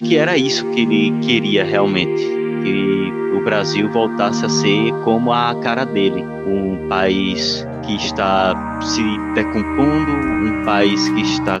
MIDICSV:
0, 0, Header, 1, 2, 480
1, 0, Start_track
1, 0, Key_signature, -3, "major"
1, 0, Tempo, 500000
1, 11095, End_track
2, 0, Start_track
2, 0, Title_t, "Ambient pad"
2, 0, Program_c, 0, 92
2, 0, Note_on_c, 0, 51, 75
2, 0, Note_on_c, 0, 58, 84
2, 0, Note_on_c, 0, 65, 67
2, 0, Note_on_c, 0, 67, 68
2, 5793, Note_on_c, 0, 39, 78
2, 5798, Note_off_c, 0, 65, 0
2, 5805, Note_off_c, 0, 51, 0
2, 6697, Note_on_c, 0, 48, 69
2, 6850, Note_on_c, 0, 55, 82
2, 6921, Note_on_c, 0, 63, 78
2, 6963, Note_off_c, 0, 67, 0
2, 8384, Note_off_c, 0, 58, 0
2, 11095, Note_off_c, 0, 39, 0
2, 11095, Note_off_c, 0, 48, 0
2, 11095, Note_off_c, 0, 55, 0
2, 11095, Note_off_c, 0, 63, 0
2, 11095, End_track
0, 0, End_of_file